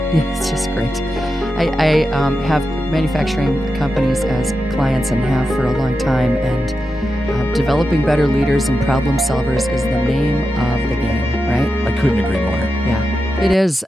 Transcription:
Already playing: sub bass F#1, string quartet F#3 C#4 A#4 F5, felt piano A#3 C#4 F4 C#5
0.15 felt piano A#3
0.40 felt piano C#4 F#4
0.92 felt piano F4
1.16 felt piano C#4 F4
1.41 felt piano A#3 G#4
1.68 felt piano C#4
1.93 felt piano A#3 A#4
2.19 felt piano G#4
2.45 felt piano C#4
2.70 felt piano F4
2.95 sub bass G#1, felt piano C4
3.02 string quartet C4
3.20 felt piano G#3 F#4
3.42 string quartet G#4
3.46 felt piano C4 A#4
3.56 string quartet D#4
3.96 felt piano D#4 C5
4.22 felt piano C4 A#4
4.48 felt piano G#3
4.73 felt piano C4
4.99 felt piano G#3
5.23 felt piano F#4
5.50 felt piano C4 G#4
5.75 felt piano D#4 A#4
6.00 felt piano C4 C5
6.26 felt piano D#5
6.51 felt piano D#4
7.02 sub bass A#1, felt piano G#3, string quartet G#3, synth arpeggio sound G#4
7.07 string quartet C#4
7.11 string quartet A#4
7.16 synth arpeggio sound G#4
7.28 felt piano G#4, synth arpeggio sound C#5
7.42 string quartet F4, synth arpeggio sound C#5
7.53 felt piano A#3 A#4
7.66 synth arpeggio sound F5
7.79 felt piano C#4, synth arpeggio sound G#4
7.91 synth arpeggio sound G#4
8.03 felt piano A#3 G#4, synth arpeggio sound C#5
8.16 synth arpeggio sound C#5
8.29 felt piano G#3
8.42 synth arpeggio sound F5
8.55 felt piano A#3, synth arpeggio sound G#4
8.68 synth arpeggio sound G#4
8.80 synth arpeggio sound C#5
8.93 synth arpeggio sound C#5
9.06 felt piano C#4
9.18 synth arpeggio sound F5
9.31 felt piano A#3 A#4, synth arpeggio sound G#4
9.44 synth arpeggio sound G#4
9.56 felt piano G#3 C5, synth arpeggio sound C#5
9.70 synth arpeggio sound C#5
9.83 felt piano A#3
9.95 synth arpeggio sound F5
10.06 felt piano G#3 A#4, synth arpeggio sound G#4
10.20 synth arpeggio sound G#4
10.33 synth arpeggio sound C#5
10.46 synth arpeggio sound C#5
10.59 felt piano A#3
10.71 synth arpeggio sound F5
10.84 felt piano C#4, synth arpeggio sound G#4
10.97 synth arpeggio sound G#4
11.09 sub bass C#2, felt piano A#3, synth arpeggio sound C#5
11.22 synth arpeggio sound C#5
11.34 felt piano G#3 F4
11.48 synth arpeggio sound F5
11.58 felt piano A#3 G#4, synth arpeggio sound G#4
11.73 synth arpeggio sound G#4
11.86 synth arpeggio sound C#5
11.99 synth arpeggio sound C#5
12.09 felt piano C#4 A#4
12.24 synth arpeggio sound F5
12.35 felt piano A#3 C#5, synth arpeggio sound G#4
12.49 synth arpeggio sound G#4
12.62 felt piano G#3, synth arpeggio sound C#5
12.75 synth arpeggio sound C#5
12.87 felt piano A#3
13.00 synth arpeggio sound F5
13.13 felt piano G#3, synth arpeggio sound G#4
13.25 synth arpeggio sound G#4
13.38 felt piano F4, synth arpeggio sound C#5

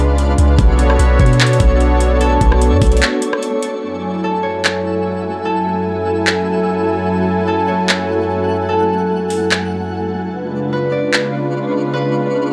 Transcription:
Already playing: 808-style bass C#2, analog synth pad C#3 G#3 D4 F4 B4, synth texture B3 F4 D5, harp B4
0.18 closed hi-hat
0.38 808-style bass C#2, closed hi-hat
0.58 808-style bass B1, synth texture A3 D4 C#5, analog synth pad B3 D4 F#4 A4 C#5, kick, closed hi-hat
0.79 closed hi-hat
0.90 cross-stick
0.99 808-style bass B1, harp B4, closed hi-hat
1.19 808-style bass B2, harp C#5, kick, closed hi-hat
1.26 closed hi-hat
1.33 closed hi-hat
1.40 clap, closed hi-hat
1.46 closed hi-hat
1.53 closed hi-hat
1.60 808-style bass B1, kick, closed hi-hat
1.80 closed hi-hat
2.00 closed hi-hat
2.21 harp A4, closed hi-hat
2.41 808-style bass B1, kick, closed hi-hat
2.52 cross-stick
2.62 closed hi-hat
2.71 808-style bass F#2
2.81 808-style bass B1, kick, closed hi-hat, open hi-hat
2.87 closed hi-hat
2.92 closed hi-hat
2.97 closed hi-hat
3.02 clap, closed hi-hat
3.22 closed hi-hat
3.33 cross-stick
3.43 closed hi-hat
3.63 closed hi-hat
3.83 analog synth pad F#2 F#3 E4 A4 G#5, synth texture A3 F#4 E5
4.24 harp A4
4.43 harp C#5
4.65 clap
5.45 harp A4
6.27 clap
7.07 synth texture F#5
7.48 harp A4
7.68 harp C#5
7.89 clap
8.69 harp A4
9.30 open hi-hat
9.51 clap
10.31 analog synth pad C#3 G#3 D4 F4 B4, synth texture B3 F4 C#5 D5
10.73 harp B4
10.92 harp D5
11.14 clap
11.93 harp B4

